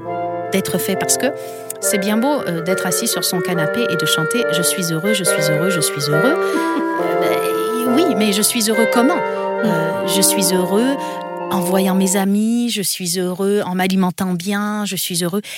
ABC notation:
X:1
M:4/4
L:1/16
Q:1/4=138
K:Gdor
V:1 name="Flute section"
f2 z6 f2 z6 | d2 z6 d2 z6 | d2 z6 d2 z6 | [K:Gm] e2 z6 =e2 z6 |
f2 z6 f2 z6 | b8 b8 | b8 a6 z2 |]
V:2 name="Clarinet"
A16 | B c2 B2 G2 A B2 A2 ^F2 F2 | B12- B2 c2 | [K:Gm] B c2 B2 G2 A B2 G2 =E2 E2 |
A12- A z3 | c2 B2 A2 G2 B B2 G F E2 D | F12- F2 z2 |]
V:3 name="Bassoon" clef=bass
F,4 z4 C,4 z4 | G,4 z4 ^F,4 z4 | G,4 z4 D,4 z4 | [K:Gm] G,4 z4 G,4 z4 |
F,4 z4 C,4 z4 | G,16 | F,8 F,6 z2 |]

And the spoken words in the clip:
d'être fait parce que c'est bien beau euh, d'être assis sur son canapé et de chanter Je suis heureux, je suis heureux, je suis heureux. Euh, ben, oui, mais je suis heureux comment? Mm. Je suis heureux en voyant mes amis, je suis heureux, en m'alimentant bien, je suis heureux.